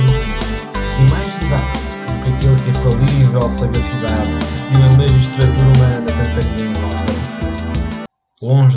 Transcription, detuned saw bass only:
0.08 0.22 G1 medium
0.25 0.39 D1 medium
0.41 0.55 G1 loud
0.75 0.89 G1 medium
0.91 1.05 G1 medium
1.08 1.22 C2 loud
1.41 1.55 C2 medium
1.58 1.72 C2 medium
1.75 1.89 C2 loud
2.08 2.22 C2 medium
2.24 2.39 C2 medium
2.41 2.55 C2 loud
2.75 2.89 C2 medium
2.91 3.06 G1 medium
3.08 3.22 C2 loud
3.41 3.55 C2 medium
3.58 3.72 C2 medium
3.75 3.89 D#2 loud
4.08 4.22 D#2 medium
4.25 4.39 D#2 medium
4.41 4.55 D#2 medium
4.75 4.89 D#2 medium
4.92 5.06 D#2 medium
5.08 5.22 D#2 loud
5.42 5.56 D#2 loud
5.58 5.72 A#1 medium
5.75 5.89 D#2 loud
6.08 6.22 D#2 medium
6.25 6.39 D#2 medium
6.41 6.55 E2 loud
6.75 6.89 E2 medium
6.91 7.06 E2 medium
7.08 7.22 E2 medium
7.41 7.55 E2 medium
7.58 7.72 E2 medium
7.75 7.89 E2 loud

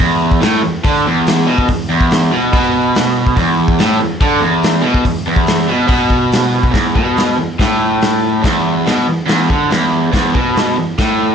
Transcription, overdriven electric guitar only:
0.00 0.41 E2 loud
0.41 0.62 A2 loud
0.62 0.79 E2 medium
0.84 1.05 D3 loud
1.06 1.47 E2 medium
1.46 1.67 B2 loud
1.68 1.85 E2 medium
1.89 2.31 E2 loud
2.31 2.51 B2 loud
2.53 3.36 B2 loud
3.37 3.78 E2 loud
3.80 3.99 A2 loud
4.00 4.16 E2 medium
4.21 4.41 D3 loud
4.40 4.82 E2 loud
4.81 5.03 B2 loud
5.05 5.22 E2 medium
5.27 5.68 E2 medium
5.68 5.86 B2 loud
5.87 6.72 B2 loud
6.71 6.93 E2 medium
6.95 7.37 B2 medium
7.37 7.54 E2 medium
7.59 8.43 A2 loud
8.43 8.85 E2 loud
8.86 9.07 B2 medium
9.08 9.25 E2 medium
9.27 9.48 E2 loud
9.50 9.70 D3 medium
9.70 10.11 E2 loud
10.12 10.33 E2 loud
10.34 10.76 B2 loud
10.78 10.94 E2 medium
10.99 11.35 A2 loud

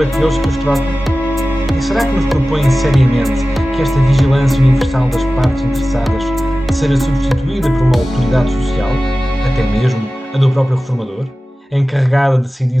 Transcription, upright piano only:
0.13 0.37 E4 medium
0.44 0.92 C#4 medium
1.07 1.55 E4 medium
1.69 1.93 C#4 medium
2.01 2.49 C#4 medium
2.63 2.87 E4 medium
2.94 3.43 C#4 loud
3.57 4.05 E4 medium
4.19 4.43 C#4 medium
4.50 4.99 C#4 medium
5.13 5.37 E4 medium
5.44 5.92 C#4 medium
6.06 6.55 E4 medium
6.69 6.93 C#4 medium
7.00 7.49 C#4 medium
7.62 7.87 E4 medium
7.94 11.47 F#3 medium
7.94 11.51 A3 medium
8.02 11.55 C#4 medium
8.06 11.59 F#4 medium

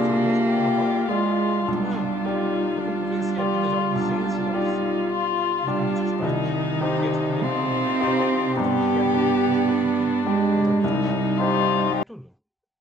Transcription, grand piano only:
0.00 1.69 C2 soft
0.00 1.05 F4 soft
0.00 1.06 G#4 soft
0.00 1.06 D5 soft
1.09 1.63 F4 soft
1.09 1.63 G#4 soft
1.09 1.64 D5 soft
1.68 2.23 B1 soft
2.25 3.34 F4 soft
2.25 3.34 G4 soft
2.25 3.35 D5 soft
3.37 3.91 F4 soft
3.37 3.92 G4 soft
3.37 3.92 D5 soft
3.95 4.52 B1 soft
4.53 5.64 F4 soft
4.53 5.64 G4 soft
4.53 5.65 D5 soft
5.67 6.19 F4 soft
5.67 6.20 G4 soft
5.67 6.20 D5 soft
6.22 6.80 C2 soft
6.81 7.97 D#4 soft
6.81 7.97 G4 soft
6.81 7.98 C5 soft
8.00 8.54 D#4 soft
8.00 8.54 G4 soft
8.00 8.54 C5 soft
8.57 9.12 G2 soft
9.14 10.23 D4 soft
9.14 10.23 G4 soft
9.14 10.23 D5 soft
10.26 10.79 D4 soft
10.26 10.78 G4 soft
10.26 10.79 D5 soft
10.84 11.37 C2 soft
11.39 12.03 D#4 soft
11.39 12.03 G4 soft
11.39 12.03 C5 soft

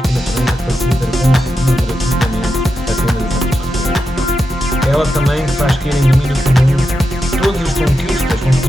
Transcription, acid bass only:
0.04 0.08 F3 loud
0.15 0.24 F3 medium
0.26 0.30 F3 medium
0.37 0.46 C4 medium
0.48 0.52 F3 loud
0.59 0.71 F3 loud
0.70 0.76 D#3 medium
0.81 0.90 F4 loud
0.91 0.97 F3 medium
1.02 1.11 F3 medium
1.13 1.22 F4 medium
1.24 1.33 C4 medium
1.35 1.39 F#3 medium
1.46 1.55 F3 loud
1.57 1.63 F3 medium
1.68 1.77 F4 loud
1.78 1.82 F3 loud
1.89 1.98 F3 medium
2.00 2.04 F3 medium
2.11 2.20 F3 loud
2.22 2.28 F3 loud
2.33 2.42 F3 loud
2.44 2.50 F3 medium
2.54 2.64 F4 loud
2.65 2.69 F3 loud
2.76 2.85 C4 medium
2.87 2.93 F3 medium
2.98 3.04 F3 medium
3.09 3.12 F#3 medium
3.20 3.29 F3 loud
3.31 3.37 F3 medium
3.41 3.51 F4 loud
3.52 3.56 F3 loud
3.63 3.72 F3 medium
3.74 3.78 F3 medium
3.85 3.94 C4 medium
3.96 3.99 F3 loud
4.07 4.19 F3 loud
4.17 4.24 D#3 medium
4.28 4.37 F4 loud
4.39 4.45 F3 medium
4.50 4.59 F3 medium
4.61 4.70 F4 medium
4.72 4.81 C4 medium
4.83 4.86 F#3 medium
4.94 5.03 F3 loud
5.05 5.11 F3 medium
5.15 5.24 F4 loud
5.26 5.30 F3 loud
5.37 5.46 F3 medium
5.48 5.52 F3 medium
5.59 5.68 F3 loud
5.70 5.76 F3 loud
5.81 5.90 F3 loud
5.91 5.98 F3 medium
6.02 6.11 F4 loud
6.13 6.17 F3 loud
6.24 6.33 C4 medium
6.35 6.41 F#3 medium
6.46 6.52 D#3 loud
6.57 6.63 F4 loud
6.68 6.77 F3 medium
6.78 6.84 F3 medium
6.89 6.98 F3 medium
7.00 7.04 F3 loud
7.11 7.20 F3 medium
7.22 7.26 F3 medium
7.33 7.42 C4 medium
7.44 7.47 F3 loud
7.55 7.67 F3 loud
7.65 7.71 D#3 medium
7.76 7.85 F4 loud
7.87 7.93 F3 medium
7.98 8.07 F3 medium
8.09 8.18 F4 medium
8.20 8.29 C4 medium
8.31 8.34 F#3 medium
8.41 8.51 F3 loud
8.52 8.58 F3 medium
8.63 8.68 F4 loud

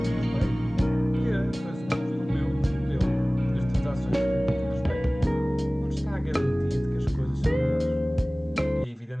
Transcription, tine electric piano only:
0.00 0.81 B2 medium
0.00 0.77 F#3 medium
0.00 0.54 A#3 medium
0.00 0.80 C#4 medium
0.00 0.80 D#4 medium
0.00 0.80 A#4 loud
0.77 1.65 F#3 medium
0.77 1.65 B3 medium
0.77 1.66 C#4 medium
0.77 1.67 D#4 medium
0.82 1.67 A#4 medium
1.88 2.76 B2 medium
1.88 2.75 F#3 medium
1.88 2.77 C#4 medium
1.88 1.96 D4 medium
1.92 2.78 A#4 medium
1.97 2.80 D#4 medium
2.99 3.87 B2 medium
2.99 3.87 F#3 medium
2.99 3.88 C#4 medium
2.99 3.89 D#4 medium
3.04 3.89 C#5 loud
4.09 4.98 B2 medium
4.09 4.97 F#3 medium
4.09 4.99 C#4 medium
4.09 4.99 D#4 medium
4.14 4.19 A#4 medium
4.21 5.03 A#4 medium
5.20 6.08 F#3 medium
5.20 6.09 B3 medium
5.20 6.10 C#4 medium
5.20 6.10 D#4 medium
5.25 6.11 G#4 medium
6.31 7.19 F#3 medium
6.31 7.20 B3 medium
6.31 7.21 C#4 medium
6.31 7.21 E4 medium
6.36 6.41 G4 soft
6.42 7.25 G#4 medium
7.43 8.31 F3 medium
7.43 8.31 A#3 medium
7.43 8.32 C#4 medium
7.43 8.33 D#4 medium
7.48 8.33 G#4 medium
8.55 8.84 G3 medium
8.55 8.84 C4 medium
8.55 8.84 D4 medium
8.55 8.84 E4 medium
8.59 8.64 G#4 soft
8.66 8.84 A4 medium

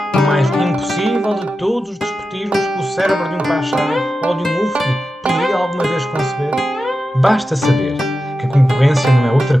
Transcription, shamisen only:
0.00 0.15 G#3 medium
0.16 0.23 G3 medium
0.25 0.30 G3 soft
0.31 0.37 G3 medium
0.38 0.45 G3 soft
0.46 0.51 G3 soft
0.52 0.58 G3 soft
0.60 0.65 G3 soft
0.67 0.73 G3 soft
0.74 0.82 G3 soft
0.83 0.88 G3 soft
0.90 0.97 G3 soft
0.99 1.05 G3 soft
1.06 1.13 G3 soft
1.15 1.22 G3 soft
1.24 1.30 G3 soft
1.31 1.38 G3 soft
1.42 1.46 G3 soft
1.47 1.54 G3 soft
2.02 2.50 G#3 soft
2.52 2.95 G3 medium
3.00 3.06 G3 soft
3.05 3.37 D#3 medium
3.40 3.71 D3 medium
3.73 4.21 C4 medium
4.23 4.72 D4 medium
4.75 5.23 D4 medium
5.25 5.76 C4 medium
5.80 6.14 G#3 medium
6.15 6.50 G3 medium
6.53 7.23 C4 medium
7.26 7.61 C4 medium
7.63 7.97 D4 medium
8.01 8.50 G3 medium
8.53 8.70 G3 soft
8.70 8.97 G#3 medium
8.97 9.04 D4 soft
9.05 9.37 C4 medium
9.40 9.53 G3 medium

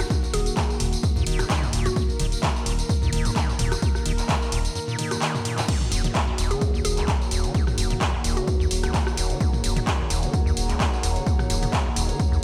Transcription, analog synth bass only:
0.34 0.50 D#1 loud
0.80 0.96 D#1 loud
1.16 1.23 D#2 medium
1.27 1.43 D#1 loud
1.73 1.89 D#1 medium
2.20 2.36 D#1 loud
2.66 2.82 D#1 loud
3.02 3.09 D#2 medium
3.13 3.29 D#1 loud
3.59 3.75 D#1 medium
4.05 4.22 D#1 loud
4.52 4.68 D#1 loud
5.92 6.08 D#1 loud
6.38 6.55 D#1 loud
6.74 6.81 D#2 medium
6.85 7.01 D#1 loud
7.31 7.48 D#1 medium
7.78 7.94 D#1 loud
8.24 8.41 D#1 medium
8.60 8.67 D#2 medium
8.71 8.87 D#1 loud
9.17 9.34 D#1 medium
9.64 9.80 D#1 loud
10.10 10.27 D#1 loud
10.46 10.53 D#2 medium
10.57 10.73 D#1 loud
11.03 11.20 D#1 medium
11.50 11.66 D#1 loud
11.96 12.13 D#1 loud
12.32 12.39 D#2 medium

